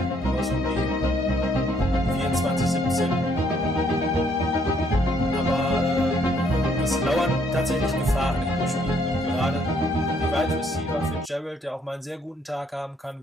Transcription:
Already playing: french horn section G#3 C4, violin section F5
0.10 cello section F2, violin section C4, viola section C4
0.23 double bass section C2, cello section C2, french horn section A#3 D#4, viola section C4, violin section A#4 D#5
0.37 cello section C2, viola section C4, violin section G4
0.50 double bass section C2, cello section C2, viola section C4, violin section D#4
0.63 cello section C2, viola section C4, violin section A#4
0.76 double bass section C2, cello section C2, viola section C4, violin section G4
0.89 cello section C2, viola section C4, violin section D#4
1.02 double bass section C2, cello section C2, viola section C4, violin section A#4
1.28 cello section C2, double bass section C2, viola section C4, violin section D#4
1.41 cello section C2, viola section C4, violin section A#4
1.54 cello section C2, double bass section C2, viola section C4, violin section G4
1.67 cello section C2, viola section C4, violin section D#4
1.79 double bass section F1, cello section F2, french horn section G#3 C4, viola section C4, violin section G#4 F5, taiko
1.93 cello section F2, viola section C4, violin section F4
2.06 double bass section F1, cello section F2, viola section C4, violin section C4
2.19 cello section F2, viola section C4, violin section G#4
2.32 double bass section F1, cello section F2, viola section C4, violin section F4
2.45 cello section F2, viola section C4, violin section C4
2.57 double bass section F1, cello section F2, viola section C4, violin section G#4
2.84 double bass section F1, cello section F2, violin section C4, viola section C4
2.97 cello section F2, viola section C4, violin section G#4
3.10 double bass section F1, cello section F2, viola section C4, violin section F4
3.23 cello section F2, viola section C4, violin section C4
3.36 double bass section D#2, cello section D#2, french horn section G3 A#3, viola section D#4, violin section A#4 G5
3.50 cello section D#2, viola section D#4, violin section G4
3.62 double bass section D#2, cello section D#2, viola section D#4, violin section D#4
3.75 cello section D#2, viola section D#4, violin section A#4
3.89 double bass section D#2, cello section D#2, viola section D#4, violin section G4
4.01 cello section D#2, violin section D#4, viola section D#4
4.14 cello section D#2, double bass section D#2, viola section D#4, violin section A#4
4.39 double bass section D#2, cello section D#2, violin section D#4, viola section D#4
4.53 cello section D#2, viola section D#4, violin section A#4
4.66 cello section D#2, double bass section D#2, viola section D#4, violin section G4
4.79 cello section D#2, violin section D#4, viola section D#4
4.91 double bass section F1, cello section F2, french horn section G#3 C4, viola section C4, violin section G#4 F5, taiko
5.06 cello section F2, viola section C4, violin section F4
5.19 double bass section F1, cello section F2, violin section C4, viola section C4
5.32 cello section F2, viola section C4, violin section G#4
5.45 double bass section F1, cello section F2, viola section C4, violin section F4
5.57 cello section F2, violin section C4, viola section C4
5.71 double bass section F1, cello section F2, viola section C4, violin section G#4
5.96 double bass section F1, cello section F2, violin section C4, viola section C4
6.10 cello section F2, viola section C4, violin section G#4
6.23 double bass section F1, cello section F2, viola section C4, violin section F4
6.37 cello section F2, viola section C4, violin section C4
6.48 cello section C2, double bass section C2, french horn section A#3 D#4, viola section C4, violin section A#4 D#5
6.63 cello section C2, viola section C4, violin section G4
6.75 double bass section C2, cello section C2, viola section C4, violin section D#4
6.90 cello section C2, viola section C4, violin section A#4
7.01 double bass section C2, cello section C2, viola section C4, violin section G4
7.15 cello section C2, viola section C4, violin section D#4
7.27 cello section C2, double bass section C2, viola section C4, violin section A#4
7.53 double bass section C2, cello section C2, viola section C4, violin section D#4
7.67 cello section C2, viola section C4, violin section A#4
7.79 double bass section C2, cello section C2, viola section C4, violin section G4
7.93 cello section C2, viola section C4, violin section D#4
8.06 double bass section F1, cello section F2, french horn section G#3 C4, viola section C4, violin section G#4 F5, taiko
8.20 cello section F2, viola section C4, violin section F4
8.32 double bass section F1, cello section F2, violin section C4, viola section C4
8.45 cello section F2, viola section C4, violin section G#4
8.59 double bass section F1, cello section F2, viola section C4, violin section F4
8.73 cello section F2, violin section C4, viola section C4
8.86 double bass section F1, cello section F2, viola section C4, violin section G#4
9.13 double bass section F1, cello section F2, viola section C4, violin section C4
9.27 cello section F2, viola section C4, violin section G#4
9.39 double bass section F1, cello section F2, viola section C4, violin section F4
9.53 cello section F2, violin section C4, viola section C4
9.65 double bass section D#2, cello section D#2, french horn section G3 A#3, viola section D#4, violin section A#4 G5
9.81 cello section D#2, viola section D#4, violin section G4
9.93 double bass section D#2, cello section D#2, violin section D#4, viola section D#4
10.07 cello section D#2, viola section D#4, violin section A#4
10.21 double bass section D#2, cello section D#2, viola section D#4, violin section G4
10.35 cello section D#2, violin section D#4, viola section D#4
10.47 double bass section D#2, cello section D#2, viola section D#4, violin section A#4
10.74 double bass section D#2, cello section D#2, violin section D#4, viola section D#4
10.87 cello section D#2, viola section D#4, violin section A#4
11.01 cello section D#2, double bass section D#2, viola section D#4, violin section G4
11.14 cello section D#2, violin section D#4, viola section D#4

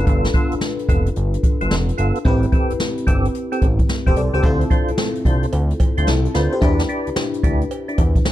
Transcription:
Already playing: fm electric piano D4 F4 A4 B4
0.07 analog synth bass G1, tonewheel organ B3 F4 A4, kick, closed hi-hat
0.25 snare, closed hi-hat
0.34 tonewheel organ B3 F4 A4, kick, closed hi-hat
0.52 analog synth bass F1, closed hi-hat
0.61 snare
0.79 closed hi-hat
0.89 analog synth bass F1, tonewheel organ B3 F4 A4, kick, closed hi-hat
1.06 closed hi-hat
1.16 analog synth bass G1, closed hi-hat
1.34 closed hi-hat
1.43 kick, closed hi-hat
1.61 analog synth bass G1, tonewheel organ B3 F4 A4, closed hi-hat
1.71 analog synth bass F1, snare
1.89 closed hi-hat
1.98 analog synth bass G1, tonewheel organ B3 F4 A4, closed hi-hat
2.15 closed hi-hat
2.25 analog synth bass A1, fm electric piano C4 E4 G4 B4, tonewheel organ C4 G4 A4, kick, closed hi-hat
2.43 closed hi-hat
2.52 tonewheel organ C4 G4 A4, kick, closed hi-hat
2.70 analog synth bass G1, closed hi-hat
2.80 snare
2.97 closed hi-hat
3.07 analog synth bass G1, tonewheel organ C4 G4 A4, kick, closed hi-hat
3.25 closed hi-hat
3.35 closed hi-hat
3.52 tonewheel organ C4 G4 A4, closed hi-hat
3.62 analog synth bass A1, kick, closed hi-hat
3.79 kick, closed hi-hat
3.89 snare
4.06 analog synth bass E1, tonewheel organ C4 G4 A4, fm electric piano G4 C5, kick, closed hi-hat
4.16 analog synth bass C2, fm electric piano A4 D5, closed hi-hat
4.34 analog synth bass C#2, tonewheel organ C4 G4 A4, fm electric piano G4 C5, closed hi-hat
4.43 analog synth bass D2, fm electric piano C4 E4 F4 A4, tonewheel organ D4 F4 C5, kick, closed hi-hat, cowbell
4.61 closed hi-hat
4.70 tonewheel organ D4 F4 C5, kick, closed hi-hat
4.88 analog synth bass C2, closed hi-hat
4.98 snare, cowbell
5.15 closed hi-hat
5.25 analog synth bass C2, tonewheel organ D4 F4 C5, kick, closed hi-hat
5.43 closed hi-hat
5.52 analog synth bass D2, closed hi-hat, cowbell
5.70 closed hi-hat
5.80 kick, closed hi-hat, cowbell
5.98 analog synth bass D2, tonewheel organ D4 F4 C5, closed hi-hat
6.07 analog synth bass C2, fm electric piano E4 A4, snare, cowbell
6.25 closed hi-hat
6.34 analog synth bass D2, tonewheel organ D4 F4 C5, fm electric piano F4 B4, snare, closed hi-hat
6.52 fm electric piano G4 C5, closed hi-hat
6.61 analog synth bass E2, fm electric piano D4 E4 G4 B4, tonewheel organ D4 E4 G4, kick, closed hi-hat, cowbell
6.79 snare, closed hi-hat
6.89 tonewheel organ D4 E4 G4, closed hi-hat
7.07 analog synth bass D2, closed hi-hat
7.16 snare, cowbell
7.34 closed hi-hat
7.43 analog synth bass D2, tonewheel organ D4 E4 G4, kick, closed hi-hat
7.61 closed hi-hat
7.71 closed hi-hat, cowbell
7.88 tonewheel organ D4 E4 G4, closed hi-hat
7.98 analog synth bass E2, kick, closed hi-hat, cowbell
8.15 kick, closed hi-hat
8.25 snare, cowbell

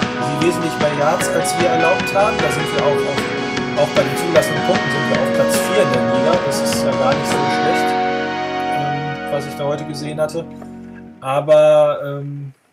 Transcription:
Already playing: clean electric guitar B2 F#3 D#4 F#4, analog synth pad B4 D#5 F#5 D#6
0.01 sub bass F#1, steel-string acoustic guitar F#3 B3 D#4 F#4, clean electric guitar B3, kick, snare, clap, closed hi-hat
0.21 sub bass A#1, steel-string acoustic guitar B3 D#4 F#4, clean electric guitar D#4, open hi-hat
0.40 sub bass B1, steel-string acoustic guitar B2 F#3 B3 D#4 F#4, clean electric guitar F#3, kick, closed hi-hat
0.60 sub bass B1, steel-string acoustic guitar B3 D#4 F#4, clean electric guitar F#4, clap, open hi-hat
0.80 steel-string acoustic guitar F#3 B3 D#4 F#4, clean electric guitar D#4, kick, snare, clap, closed hi-hat
1.00 sub bass B1, steel-string acoustic guitar B3 D#4 F#4, clean electric guitar F#4, open hi-hat
1.20 sub bass C#2, steel-string acoustic guitar C#3 F#3 B3 C#4 G#4, clean electric guitar C#3, upright piano C#4 F#4 G#4 B4, lead electric guitar C#5, analog synth pad F#5 G#5 C#6, kick, closed hi-hat
1.40 steel-string acoustic guitar B3 C#4 G#4, clean electric guitar F#4, lead electric guitar F#5, open hi-hat
1.59 sub bass G#1, steel-string acoustic guitar F#3 B3 C#4 G#4, clean electric guitar B3, kick, snare, clap, closed hi-hat
1.79 sub bass B1, steel-string acoustic guitar B3 C#4 G#4, clean electric guitar F#4, lead electric guitar B4, open hi-hat
1.99 sub bass C#2, steel-string acoustic guitar C#3 F#3 B3 C#4 G#4, clean electric guitar F#3, lead electric guitar B4, kick, closed hi-hat
2.19 sub bass D#2, steel-string acoustic guitar B3 C#4 G#4, clean electric guitar G#4, clap, open hi-hat
2.38 steel-string acoustic guitar F#3 B3 C#4 G#4, clean electric guitar F#4, lead electric guitar A#4, kick, snare, clap, closed hi-hat
2.58 sub bass B1, steel-string acoustic guitar B3 C#4 G#4, clean electric guitar G#4, lead electric guitar G#4, open hi-hat
2.78 sub bass C#2, steel-string acoustic guitar C#3 F#3 B3 C#4 G#4, clean electric guitar C#3, kick, closed hi-hat
2.97 steel-string acoustic guitar B3 C#4 G#4, clean electric guitar F#4, open hi-hat
3.16 sub bass G#1, steel-string acoustic guitar F#3 B3 C#4 G#4, clean electric guitar B3, kick, snare, clap, closed hi-hat
3.36 sub bass B1, steel-string acoustic guitar B3 C#4 G#4, clean electric guitar F#4, open hi-hat
3.56 sub bass C#2, steel-string acoustic guitar C#3 F#3 B3 C#4 G#4, clean electric guitar F#3, kick, closed hi-hat
3.75 sub bass C#2, steel-string acoustic guitar B3 C#4 G#4, clean electric guitar G#4, clap, open hi-hat
3.95 steel-string acoustic guitar F#3 B3 C#4 G#4, clean electric guitar F#4, kick, snare, clap, closed hi-hat
4.15 sub bass F1, steel-string acoustic guitar B3 C#4 G#4, clean electric guitar G#4, open hi-hat
4.35 sub bass F#1, steel-string acoustic guitar F#2 C#3 F#3 A#3 D#4 F#4, clean electric guitar F#3, upright piano D#4 F#4 A#4 C#5, analog synth pad A#4 D#5, lead electric guitar D#5, kick, closed hi-hat
4.55 steel-string acoustic guitar F#3 A#3 D#4 F#4, clean electric guitar A#4, lead electric guitar F#5, open hi-hat
4.74 sub bass C#2, steel-string acoustic guitar F#3 A#3 D#4 F#4, clean electric guitar D#4, lead electric guitar D#5, kick, snare, clap, closed hi-hat
4.94 sub bass F1, steel-string acoustic guitar F#3 A#3 D#4 F#4, clean electric guitar A#4, open hi-hat
5.13 sub bass F#1, steel-string acoustic guitar F#2 C#3 F#3 A#3 D#4 F#4, clean electric guitar A#3, lead electric guitar C#5, kick, closed hi-hat
5.33 sub bass A#1, steel-string acoustic guitar F#3 A#3 D#4 F#4, clean electric guitar C#5, clap, open hi-hat
5.53 steel-string acoustic guitar F#3 A#3 D#4 F#4, clean electric guitar G#4, kick, snare, clap, closed hi-hat
5.64 clean electric guitar A#4
5.73 sub bass F1, steel-string acoustic guitar F#3 A#3 D#4 F#4, clean electric guitar C#5, open hi-hat
5.94 sub bass F#1, steel-string acoustic guitar F#2 C#3 F#3 A#3 D#4 F#4, clean electric guitar F#3, kick, closed hi-hat
6.13 steel-string acoustic guitar F#3 A#3 D#4 F#4, clean electric guitar A#4, open hi-hat
6.32 sub bass C#2, steel-string acoustic guitar F#3 A#3 D#4 F#4, clean electric guitar D#4, kick, snare, clap, closed hi-hat
6.52 sub bass G#1, steel-string acoustic guitar F#3 A#3 D#4 F#4, clean electric guitar G#4, open hi-hat
6.63 clean electric guitar A#4
6.72 sub bass A#1, steel-string acoustic guitar F#2 C#3 F#3 A#3 D#4 F#4, clean electric guitar A#3, kick, closed hi-hat
6.91 sub bass A#1, steel-string acoustic guitar F#3 A#3 D#4 F#4, clean electric guitar C#5, clap, open hi-hat
7.12 steel-string acoustic guitar F#3 A#3 D#4 F#4, clean electric guitar A#4, kick, snare, clap
7.28 sub bass F#1, steel-string acoustic guitar F#2 C#3, clean electric guitar F#3, upright piano D#4 F#4, lead electric guitar F#5, kick, clap, crash
7.32 steel-string acoustic guitar F#3, clean electric guitar A#3 D#4, analog synth pad C#4 A#4 D#5 F#5, upright piano A#4
7.36 steel-string acoustic guitar A#3 D#4, clean electric guitar A#4 C#5
7.42 steel-string acoustic guitar F#4

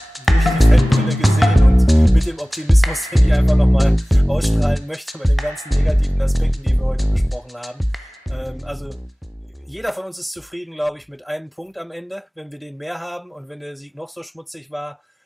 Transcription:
0.15 shaker
0.28 finger snap, kick, high tom, shaker
0.46 high tom, low woodblock, shaker
0.60 analog synth bass A1, shaker
0.78 mid tom, shaker
0.92 mid tom, shaker
1.11 shaker
1.24 mid tom, shaker
1.42 mid tom, low woodblock, shaker
1.56 analog synth bass B1, kick, shaker
1.88 analog synth bass D#2, shaker
2.06 analog synth bass B1, kick, shaker
2.21 shaker
2.39 shaker
2.53 shaker
2.69 kick, shaker
2.84 finger snap, shaker
3.02 shaker
3.15 analog synth bass B1, kick, shaker
3.34 shaker
3.48 shaker
3.79 analog synth bass A1, shaker
3.98 shaker
4.11 analog synth bass F#1, kick, shaker
4.43 analog synth bass A1, shaker
4.61 analog synth bass F#1, shaker
4.76 shaker
4.94 shaker
5.08 shaker
5.25 kick, shaker
5.39 finger snap, shaker
5.58 shaker
5.71 analog synth bass F#1, shaker
5.89 kick, shaker
6.03 shaker
6.35 analog synth bass E1, shaker
6.53 shaker
6.66 analog synth bass E1, kick, shaker
6.98 analog synth bass G#1, shaker
7.16 analog synth bass E1, kick, shaker
7.31 shaker
7.49 shaker
7.63 shaker
7.80 kick, shaker
7.94 finger snap, shaker
8.13 shaker
8.26 analog synth bass E1, kick, shaker
8.45 shaker
8.59 shaker
8.90 analog synth bass B1, shaker
9.09 shaker
9.22 analog synth bass A1, kick, shaker
9.54 analog synth bass C#2, shaker
9.72 analog synth bass A1, shaker
9.87 shaker
10.05 shaker
10.19 shaker
10.36 kick, shaker
10.50 finger snap, shaker
10.69 shaker
10.82 analog synth bass C#2, shaker
10.99 analog synth bass A1, kick, shaker
11.15 shaker
11.46 shaker
11.63 analog synth bass E1, shaker

